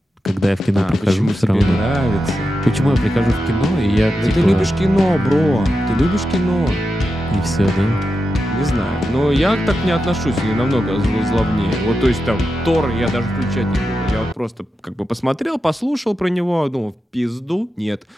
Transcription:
0.26 snare
0.42 snare
0.60 snare
0.77 snare
0.93 snare
1.10 snare
1.27 snare
1.61 fingered electric bass E1, overdriven electric guitar E2 E3, tonewheel organ E3 B3 B4 G#5, kick, ride
1.95 ride
2.28 fingered electric bass G1, overdriven electric guitar G2 G3, snare, ride
2.63 ride
2.96 fingered electric bass B1, overdriven electric guitar B2 B3, kick, ride
3.30 fingered electric bass E1, overdriven electric guitar E2 E3, kick, ride
3.63 snare, ride
3.97 fingered electric bass A1, overdriven electric guitar A2 A3, kick, ride
4.30 fingered electric bass E1, overdriven electric guitar E2 E3, kick, ride
4.64 ride
4.97 fingered electric bass G1, overdriven electric guitar G2 G3, snare, ride
5.31 ride
5.66 fingered electric bass B1, overdriven electric guitar B2 B3, kick, ride
5.99 fingered electric bass E1, overdriven electric guitar E2 E3, kick, ride
6.33 snare, ride
6.66 fingered electric bass A1, overdriven electric guitar A2 A3, kick, ride
7.00 fingered electric bass E1, overdriven electric guitar E2 E3, kick, ride
7.34 ride
7.68 fingered electric bass G1, overdriven electric guitar G2 G3, snare, ride
8.02 ride
8.35 fingered electric bass B1, overdriven electric guitar B2 B3, kick, ride
8.69 fingered electric bass E1, overdriven electric guitar E2 E3, kick, ride
9.02 snare, ride
9.35 fingered electric bass A1, overdriven electric guitar A2 A3, kick, ride
9.69 fingered electric bass E1, overdriven electric guitar E2 E3, kick, ride
10.04 ride
10.36 fingered electric bass G1, overdriven electric guitar G2 G3, snare, ride
10.71 ride
11.04 fingered electric bass B1, overdriven electric guitar B2 B3, kick, ride
11.38 fingered electric bass E1, overdriven electric guitar E2 E3, kick, ride
11.70 fingered electric bass B1, overdriven electric guitar B2 B3, snare, ride
12.05 fingered electric bass E1, overdriven electric guitar E2 E3, kick, ride
12.39 fingered electric bass E1, overdriven electric guitar E2 E3, tonewheel organ F#4, kick, ride
12.75 ride
13.06 fingered electric bass G1, overdriven electric guitar G2 G3, snare, ride
13.42 ride
13.74 fingered electric bass B1, overdriven electric guitar B2 B3, kick, ride
14.08 fingered electric bass E1, overdriven electric guitar E2 E3, kick, ride

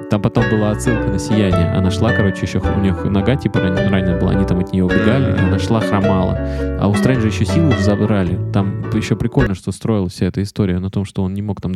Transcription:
Already playing: ukulele D4 F#4 A4 C#5
0.37 upright bass B1, steel-string acoustic guitar F#3, ukulele D4 F#4 A4 B4
0.42 ukulele C#5
0.72 ukulele D4 F#4 A4
0.86 steel-string acoustic guitar D3, ukulele D4 C5
0.94 ukulele D4 F#4 A4 B4
1.04 ukulele B4
1.29 steel-string acoustic guitar F#3, ukulele D4 F#4 A4 D5
1.51 upright bass F#2, steel-string acoustic guitar A3, ukulele A4 E5
1.85 ukulele D4 F#4 A4
2.07 steel-string acoustic guitar F#3, ukulele D4 F#4 A4 B4 D5
2.63 upright bass E2, steel-string acoustic guitar E3, ukulele D4 E4 G4 B4 C#5
2.97 ukulele D4 E4 B4
3.19 ukulele D4 E4 G4 B4
3.54 steel-string acoustic guitar D3, ukulele D4 E4 B4
3.75 upright bass B1, steel-string acoustic guitar G3, ukulele G4 D5
4.11 ukulele D4 E4 B4
4.32 ukulele D4 E4 G4 B4
4.88 upright bass F#2, steel-string acoustic guitar F#3, ukulele C#4 F#4 A#4 C#5
5.23 ukulele C#4 F#4 C#5
5.35 steel-string acoustic guitar D3, ukulele D4 C5
5.45 ukulele C#4 F#4 A#4 C#5
5.54 ukulele B4
5.79 steel-string acoustic guitar F#3, ukulele C#4 F#4 C#5 D5
6.01 upright bass C#2, steel-string acoustic guitar A#3, ukulele A#4 E5
6.36 ukulele C#4 F#4 C#5
6.58 ukulele C#4 F#4 A#4 C#5
6.93 steel-string acoustic guitar F#3, ukulele F#4 D5
7.14 upright bass F#2, ukulele E4 F#4 A4 D5
7.48 steel-string acoustic guitar G3, ukulele E4 F#4 G4 A4 E5
7.70 steel-string acoustic guitar F#3, ukulele E4 F#4 A4 D5
8.04 ukulele E4 F#4 A4
8.26 upright bass A1
8.61 ukulele E4 F#4 A4
8.83 ukulele E4 F#4 A4 D5
9.39 upright bass B1, steel-string acoustic guitar F#3, ukulele F#4 A4 B4 C#5 D5

